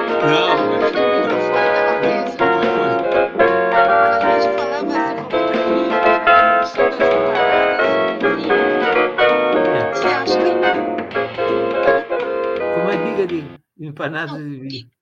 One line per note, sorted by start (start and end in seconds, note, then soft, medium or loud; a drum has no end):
0.00 0.20 F2 medium
0.00 0.10 A#3 medium
0.00 0.10 D#4 medium
0.07 0.21 G#3 medium
0.07 0.20 D#4 medium
0.07 0.20 F4 medium
0.07 0.21 A#4 medium
0.07 snare medium
0.07 ride soft
0.19 0.57 C#2 medium
0.19 0.45 C#3 soft
0.19 0.46 F3 soft
0.19 0.44 G#3 medium
0.19 0.46 A#3 soft
0.19 0.43 D#4 medium
0.19 0.47 D#4 soft
0.19 0.43 F4 medium
0.19 0.44 A#4 medium
0.19 ride medium
0.46 0.81 A#3 medium
0.46 0.54 F4 medium
0.46 0.81 F4 medium
0.46 0.81 G#4 medium
0.46 0.82 C5 medium
0.46 0.54 C#5 medium
0.46 0.55 D#5 medium
0.46 0.54 A#5 loud
0.56 0.80 A#1 medium
0.56 0.82 C#3 medium
0.56 0.94 F3 medium
0.56 0.82 F3 medium
0.56 0.94 G#3 medium
0.56 0.94 A#3 medium
0.56 0.83 A#3 medium
0.56 0.94 C#4 medium
0.56 0.94 D#4 medium
0.56 0.83 D#4 medium
0.56 hi-hat pedal soft
0.56 ride medium
0.80 0.88 A#3 medium
0.80 0.88 F4 medium
0.80 0.88 G#4 medium
0.80 0.87 D#5 medium
0.80 muted upright bass stroke soft
0.80 snare medium
0.80 ride soft
0.93 1.16 G#1 medium
0.93 1.18 G#2 soft
0.93 1.19 F#3 soft
0.93 1.20 B3 soft
0.93 1.24 B3 medium
0.93 1.20 D#4 medium
0.93 1.24 F#4 medium
0.93 1.24 G#4 medium
0.93 1.24 D#5 medium
0.93 ride medium
1.17 1.29 F#3 medium
1.17 1.29 G#3 medium
1.17 1.29 A#3 medium
1.17 1.29 B3 medium
1.17 1.29 D#4 medium
1.17 muted upright bass stroke soft
1.27 1.65 B1 medium
1.27 1.55 G#2 medium
1.27 1.55 F#3 medium
1.27 1.55 B3 medium
1.27 1.56 D#4 medium
1.27 1.31 A#4 medium
1.27 hi-hat pedal medium
1.27 ride medium
1.32 2.28 G#3 medium
1.32 2.28 D#4 medium
1.32 1.68 F#4 medium
1.32 2.27 B4 medium
1.53 2.01 F4 loud
1.53 2.01 B4 medium
1.53 2.01 C#5 medium
1.53 2.01 G#5 loud
1.53 ride soft
1.65 2.01 C#2 medium
1.65 1.91 C#3 soft
1.65 1.91 G#3 soft
1.65 1.92 B3 soft
1.65 1.92 F4 medium
1.65 ride medium
1.90 snare soft
2.02 2.38 F2 medium
2.02 2.27 C#3 medium
2.02 2.24 F3 medium
2.02 2.24 G#3 medium
2.02 2.28 G#3 medium
2.02 2.24 B3 medium
2.02 2.28 B3 medium
2.02 2.24 C#4 medium
2.02 2.25 F4 medium
2.02 2.29 F4 medium
2.02 hi-hat pedal soft
2.02 ride medium
2.26 ride soft
2.37 2.63 F#2 soft
2.37 2.74 F#2 medium
2.37 2.64 F3 medium
2.37 2.62 F#3 medium
2.37 2.65 A#3 medium
2.37 2.62 C#4 medium
2.37 2.65 C#4 medium
2.37 2.62 F4 medium
2.37 2.56 F#4 medium
2.37 2.62 A#4 medium
2.37 2.56 C#5 medium
2.37 2.56 F5 medium
2.37 2.56 A#5 medium
2.37 ride medium
2.62 2.98 F#3 medium
2.62 2.98 C#4 medium
2.62 2.98 F4 medium
2.62 2.98 A#4 medium
2.62 snare medium
2.62 ride medium
2.74 3.10 D#2 medium
2.74 3.00 F#2 medium
2.74 3.00 F3 medium
2.74 2.97 F#3 medium
2.74 2.97 G#3 medium
2.74 3.00 A#3 medium
2.74 2.97 A#3 medium
2.74 3.01 C#4 medium
2.74 2.97 C#4 medium
2.74 2.97 F4 medium
2.74 hi-hat pedal medium
2.99 3.13 C#4 medium
2.99 3.13 F4 medium
2.99 3.13 C5 medium
2.99 kick medium
2.99 ride soft
3.03 3.13 G#3 medium
3.11 3.46 F2 medium
3.11 3.36 F#2 soft
3.11 3.37 F3 soft
3.11 3.24 G#3 medium
3.11 3.37 A#3 soft
3.11 3.24 C#4 medium
3.11 3.38 C#4 soft
3.11 3.24 F4 medium
3.11 3.24 C5 medium
3.11 ride medium
3.35 3.47 F#3 medium
3.35 3.47 G#3 medium
3.35 3.47 A#3 medium
3.35 3.47 C#4 medium
3.35 3.47 F4 medium
3.39 3.72 A#3 medium
3.39 3.72 F4 medium
3.39 3.72 F#4 medium
3.39 3.72 C#5 medium
3.47 3.83 F#2 medium
3.47 3.73 F#2 medium
3.47 3.73 F3 medium
3.47 3.74 A#3 medium
3.47 3.74 C#4 medium
3.47 hi-hat pedal medium
3.47 ride medium
3.71 3.80 G4 medium
3.71 3.81 D5 medium
3.71 3.80 F5 medium
3.71 3.85 F5 loud
3.71 3.80 A#5 loud
3.71 ride soft
3.75 3.86 C#4 medium
3.75 3.86 F#4 medium
3.75 3.86 A#4 medium
3.84 4.09 G2 soft
3.84 4.19 G2 medium
3.84 4.10 F3 medium
3.84 4.11 A#3 medium
3.84 4.11 D4 soft
3.84 4.21 G4 medium
3.84 ride medium
3.89 4.21 D4 medium
3.89 4.21 A#4 medium
3.89 4.21 F5 loud
4.20 4.56 F2 medium
4.20 4.46 G2 medium
4.20 4.46 F3 medium
4.20 4.42 G3 medium
4.20 4.42 A3 soft
4.20 4.42 A#3 medium
4.20 4.46 A#3 medium
4.20 4.42 D4 soft
4.20 4.47 D4 medium
4.20 4.43 F4 medium
4.20 4.37 G4 medium
4.20 4.37 D5 medium
4.20 4.37 F5 medium
4.20 4.38 A#5 medium
4.20 hi-hat pedal medium
4.20 ride medium
4.25 4.85 A#3 medium
4.25 4.57 F4 medium
4.25 4.86 G4 medium
4.25 4.85 D5 medium
4.45 ride soft
4.56 4.92 E2 medium
4.56 4.82 C3 soft
4.56 4.82 G3 soft
4.56 4.83 A#3 soft
4.56 4.83 E4 soft
4.56 ride medium
4.80 4.92 G3 medium
4.80 4.92 A#3 medium
4.80 4.92 C4 medium
4.80 4.93 D4 medium
4.80 4.92 E4 medium
4.92 5.28 G2 medium
4.92 5.18 C3 medium
4.92 5.19 G3 medium
4.92 5.19 A#3 medium
4.92 5.20 E4 medium
4.92 5.10 G4 medium
4.92 5.10 C5 medium
4.92 5.10 E5 medium
4.92 5.10 A#5 medium
4.92 hi-hat pedal soft
5.06 mid tom medium
5.18 mid tom medium
5.29 5.65 F2 medium
5.29 5.55 F3 soft
5.29 5.56 A3 soft
5.29 5.53 A3 medium
5.29 5.56 C4 soft
5.29 5.54 E4 medium
5.29 5.56 E4 soft
5.29 5.54 C5 medium
5.29 kick medium
5.29 crash medium
5.33 5.54 F4 medium
5.53 5.89 A3 medium
5.53 5.89 E4 medium
5.53 5.89 F4 medium
5.53 5.89 C5 medium
5.53 snare medium
5.53 ride medium
5.65 6.01 E2 medium
5.65 5.87 F3 medium
5.65 5.92 F3 medium
5.65 5.87 G3 medium
5.65 5.87 A3 medium
5.65 5.92 A3 medium
5.65 5.88 C4 medium
5.65 5.92 C4 medium
5.65 5.88 E4 medium
5.65 5.92 E4 medium
5.65 hi-hat pedal medium
5.90 6.03 C4 medium
5.90 6.36 F4 medium
5.90 6.03 F4 medium
5.90 6.03 A4 medium
5.90 6.36 C5 medium
5.90 6.37 E5 medium
5.90 6.03 E5 medium
5.90 6.36 A5 medium
5.90 snare medium
5.90 ride soft
6.02 6.37 C2 medium
6.02 6.27 F3 soft
6.02 6.28 A3 soft
6.02 6.15 C4 medium
6.02 6.29 C4 soft
6.02 6.15 F4 medium
6.02 6.15 A4 medium
6.02 6.15 E5 loud
6.02 ride medium
6.06 6.29 E4 soft
6.27 6.60 C4 medium
6.27 6.60 A4 medium
6.27 6.61 E5 medium
6.27 6.60 F5 loud
6.38 6.60 D2 medium
6.38 6.64 F3 medium
6.38 6.64 A3 medium
6.38 6.64 C4 medium
6.38 6.65 E4 medium
6.38 hi-hat pedal medium
6.38 ride medium
6.62 muted upright bass stroke soft
6.62 kick medium
6.62 ride soft
6.74 7.10 C#2 medium
6.74 7.00 C#3 soft
6.74 7.01 G#3 soft
6.74 6.88 B3 medium
6.74 7.01 B3 medium
6.74 6.88 G#4 medium
6.74 ride medium
6.78 6.88 E4 medium
6.78 7.02 E4 medium
6.78 6.88 C#5 medium
6.99 7.34 B3 medium
6.99 7.33 E4 medium
6.99 7.33 G#4 medium
6.99 7.33 C#5 medium
6.99 snare medium
7.11 7.46 B1 medium
7.11 7.36 C#3 medium
7.11 7.37 G#3 medium
7.11 7.37 B3 medium
7.11 7.38 E4 medium
7.11 hi-hat pedal medium
7.11 ride medium
7.35 7.49 B3 medium
7.35 7.81 E4 medium
7.35 7.49 G#4 medium
7.35 7.82 A#4 medium
7.35 7.82 C#5 medium
7.35 7.50 D#5 loud
7.35 7.81 F#5 loud
7.35 ride medium
7.39 7.50 E4 medium
7.47 7.82 F#1 medium
7.47 7.72 F#2 soft
7.47 7.73 E3 soft
7.47 7.74 A#3 soft
7.47 7.74 C#4 soft
7.52 7.72 C4 medium
7.52 7.72 E4 medium
7.52 7.72 G#4 medium
7.52 7.72 D#5 loud
7.78 8.11 C#4 medium
7.78 8.11 F#4 medium
7.78 8.11 A#4 medium
7.78 8.11 E5 loud
7.82 8.05 A#1 medium
7.82 8.09 F#2 medium
7.82 8.09 E3 medium
7.82 8.20 F#3 medium
7.82 8.20 G#3 medium
7.82 8.20 A#3 medium
7.82 8.10 A#3 medium
7.82 8.20 C#4 medium
7.82 8.10 C#4 medium
7.82 8.20 E4 medium
7.82 hi-hat pedal medium
7.82 ride medium
8.07 muted upright bass stroke soft
8.07 ride soft
8.20 8.54 B1 medium
8.20 8.45 B2 soft
8.20 8.46 F#3 soft
8.20 8.42 G3 medium
8.20 8.46 A#3 soft
8.20 8.42 B3 medium
8.20 8.42 C4 medium
8.20 8.42 D4 medium
8.20 8.47 D#4 medium
8.20 8.42 E4 medium
8.20 8.34 G#4 medium
8.20 ride medium
8.24 8.35 F3 medium
8.24 8.35 A#3 medium
8.24 8.34 C#4 medium
8.43 8.76 F#3 medium
8.43 8.76 B3 medium
8.43 8.76 C#4 medium
8.43 8.76 D#4 medium
8.43 8.76 A#4 medium
8.43 kick medium
8.43 crash medium
8.48 8.80 F#3 medium
8.48 8.80 B3 medium
8.48 8.81 D#4 medium
8.48 8.81 G#4 medium
8.55 8.78 C#2 medium
8.55 8.81 B2 medium
8.55 8.82 F#3 medium
8.55 8.82 A#3 medium
8.55 8.82 D#4 medium
8.55 hi-hat pedal medium
8.69 snare soft
8.80 8.90 D#4 medium
8.80 8.90 A#4 medium
8.80 8.90 B4 medium
8.80 8.90 F#5 medium
8.80 muted upright bass stroke soft
8.80 snare soft
8.80 ride medium
8.84 8.94 F#3 medium
8.84 8.96 B3 medium
8.84 8.94 D#4 medium
8.84 8.95 A#4 medium
8.91 9.27 D#2 medium
8.91 9.17 B2 soft
8.91 9.18 F#3 soft
8.91 9.05 F#3 medium
8.91 9.19 A#3 medium
8.91 9.19 D#4 soft
8.91 ride medium
8.95 9.05 A#3 medium
8.95 9.06 D#4 medium
8.95 9.06 B4 medium
9.17 9.51 B3 medium
9.17 9.26 D#4 medium
9.17 9.51 F#4 medium
9.17 9.26 A#4 loud
9.17 9.52 A#4 medium
9.17 9.26 B4 medium
9.17 9.51 D#5 loud
9.17 9.26 F#5 loud
9.27 9.64 F2 medium
9.27 9.54 B2 medium
9.27 9.54 F#3 medium
9.27 9.55 A#3 medium
9.27 9.55 D#4 medium
9.27 hi-hat pedal soft
9.27 ride medium
9.52 9.64 F#3 medium
9.52 9.64 A#3 medium
9.52 9.90 A#3 medium
9.52 9.64 C#4 medium
9.52 9.64 D#4 medium
9.52 9.64 F4 medium
9.52 9.90 F#4 medium
9.52 9.91 C#5 loud
9.52 ride soft
9.56 9.91 D#4 medium
9.64 10.00 D#2 medium
9.64 9.90 D#3 soft
9.64 9.90 A#3 soft
9.64 9.91 C#4 medium
9.64 9.91 F#4 medium
9.64 ride medium
9.92 10.03 F3 medium
9.92 10.02 A#3 medium
9.92 10.02 C#4 medium
9.92 10.03 G#4 medium
10.02 10.37 A#2 medium
10.02 10.27 D#3 medium
10.02 10.14 D#3 medium
10.02 10.27 A#3 medium
10.02 10.14 A#3 medium
10.02 10.14 C#4 medium
10.02 10.28 C#4 medium
10.02 10.18 D#4 medium
10.02 10.13 F#4 medium
10.02 10.28 F#4 medium
10.02 10.18 A#4 medium
10.02 10.18 C#5 medium
10.02 10.18 F#5 medium
10.02 hi-hat pedal medium
10.02 ride medium
10.25 10.37 G#3 medium
10.25 10.73 G#3 medium
10.25 10.37 A#3 medium
10.25 10.37 C4 medium
10.25 10.37 D#4 medium
10.25 10.73 D#4 medium
10.25 10.37 F#4 medium
10.25 ride soft
10.30 10.73 F#4 medium
10.30 10.73 C5 medium
10.37 10.62 G#2 soft
10.37 10.72 G#2 medium
10.37 10.63 F#3 soft
10.37 10.63 C4 soft
10.37 10.64 D#4 soft
10.37 snare medium
10.62 10.71 D#4 medium
10.62 10.71 G#4 medium
10.62 10.71 C5 medium
10.62 10.71 F#5 loud
10.62 floor tom medium
10.72 10.99 G#2 medium
10.72 11.09 A2 medium
10.72 10.99 F#3 medium
10.72 10.96 G#3 medium
10.72 10.96 A#3 medium
10.72 10.96 C4 medium
10.72 11.00 C4 medium
10.72 10.96 D#4 medium
10.72 11.00 D#4 medium
10.72 10.96 F4 medium
10.72 floor tom medium
10.72 hi-hat pedal medium
10.98 floor tom medium
11.11 11.45 A#2 medium
11.11 kick medium
11.11 crash medium
11.15 11.25 F3 medium
11.15 11.25 A#3 medium
11.15 11.25 C#4 medium
11.15 11.25 G#4 medium
11.34 11.70 F4 medium
11.34 kick medium
11.34 crash medium
11.38 11.71 A#3 medium
11.38 11.71 G#4 medium
11.38 11.70 C5 medium
11.46 11.69 A#1 medium
11.46 11.68 G#3 medium
11.46 11.69 A#3 medium
11.46 11.69 C4 medium
11.46 11.69 C#4 medium
11.46 11.69 F4 medium
11.46 hi-hat pedal medium
11.70 11.84 C#4 medium
11.70 muted upright bass stroke soft
11.70 kick medium
11.70 ride soft
11.74 11.85 G#3 medium
11.74 11.85 F4 medium
11.74 11.85 C5 medium
11.83 12.06 C2 medium
11.83 11.97 A#3 medium
11.83 11.96 F4 medium
11.83 11.96 G#4 medium
11.83 11.96 C#5 loud
11.83 ride medium
12.07 12.16 G#3 medium
12.07 12.16 C#4 medium
12.07 12.16 F4 medium
12.07 12.16 C5 medium
12.07 muted upright bass stroke soft
12.16 12.54 C#2 medium
12.16 12.21 B4 medium
12.16 hi-hat pedal medium
12.16 ride medium
12.23 12.58 A#3 medium
12.23 12.57 F4 medium
12.23 12.58 G#4 medium
12.23 12.58 C5 medium
12.43 ride soft
12.55 12.91 F2 medium
12.55 13.26 G#3 medium
12.55 13.27 D#4 medium
12.55 13.26 F4 medium
12.55 ride medium
12.60 13.27 B4 medium
12.80 kick soft
12.92 13.27 D#2 medium
12.92 13.14 F3 medium
12.92 13.14 G#3 soft
12.92 13.14 B3 soft
12.92 13.14 D#4 soft
12.92 13.14 F4 medium
12.92 hi-hat pedal medium
12.92 ride medium
13.16 kick medium
13.28 13.56 F2 medium
13.28 ride medium